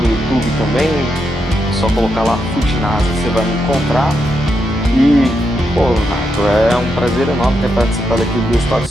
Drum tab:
CC |----------------|----------------|x---------------|
RD |x-x-x-x-x-x-x-x-|x-x-x-x-x-x-----|--x-x-x-x-x-x-x-|
SD |----o-------o---|----o-------o---|----o-------o---|
T2 |----------------|--------------o-|----------------|
FT |----------------|---------------o|----------------|
BD |o-------o-o---o-|o-------o-o-----|o-------o-o---o-|